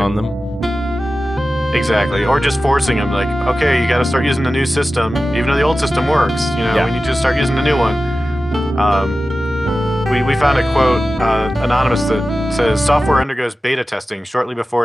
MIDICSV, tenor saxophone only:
0, 0, Header, 1, 2, 480
1, 0, Start_track
1, 0, Tempo, 754717
1, 380, Time_signature, 6, 3, 24, 8
1, 8418, End_track
2, 0, Start_track
2, 0, Title_t, "Tenor saxophone"
2, 0, Program_c, 0, 66
2, 0, Note_on_c, 0, 62, 79
2, 122, Note_off_c, 0, 62, 0
2, 400, Note_on_c, 0, 65, 78
2, 628, Note_on_c, 0, 67, 78
2, 638, Note_off_c, 0, 65, 0
2, 877, Note_on_c, 0, 72, 98
2, 887, Note_off_c, 0, 67, 0
2, 1349, Note_on_c, 0, 70, 78
2, 1359, Note_off_c, 0, 72, 0
2, 1587, Note_on_c, 0, 67, 73
2, 1596, Note_off_c, 0, 70, 0
2, 1819, Note_on_c, 0, 65, 79
2, 1828, Note_off_c, 0, 67, 0
2, 3019, Note_off_c, 0, 65, 0
2, 3277, Note_on_c, 0, 62, 86
2, 3518, Note_on_c, 0, 64, 78
2, 3528, Note_off_c, 0, 62, 0
2, 3749, Note_off_c, 0, 64, 0
2, 3759, Note_on_c, 0, 65, 92
2, 3973, Note_off_c, 0, 65, 0
2, 4000, Note_on_c, 0, 65, 92
2, 4477, Note_on_c, 0, 64, 81
2, 4486, Note_off_c, 0, 65, 0
2, 4708, Note_off_c, 0, 64, 0
2, 4720, Note_on_c, 0, 65, 93
2, 5404, Note_off_c, 0, 65, 0
2, 5433, Note_on_c, 0, 69, 72
2, 5534, Note_off_c, 0, 69, 0
2, 5673, Note_on_c, 0, 70, 70
2, 5890, Note_off_c, 0, 70, 0
2, 5918, Note_on_c, 0, 70, 78
2, 6155, Note_on_c, 0, 69, 97
2, 6164, Note_off_c, 0, 70, 0
2, 6387, Note_off_c, 0, 69, 0
2, 6397, Note_on_c, 0, 67, 83
2, 6633, Note_on_c, 0, 64, 93
2, 6642, Note_off_c, 0, 67, 0
2, 7106, Note_off_c, 0, 64, 0
2, 7118, Note_on_c, 0, 67, 81
2, 7333, Note_off_c, 0, 67, 0
2, 7346, Note_on_c, 0, 62, 85
2, 7819, Note_on_c, 0, 64, 76
2, 7829, Note_off_c, 0, 62, 0
2, 8060, Note_on_c, 0, 62, 87
2, 8069, Note_off_c, 0, 64, 0
2, 8288, Note_on_c, 0, 67, 87
2, 8297, Note_off_c, 0, 62, 0
2, 8418, Note_off_c, 0, 67, 0
2, 8418, End_track
0, 0, End_of_file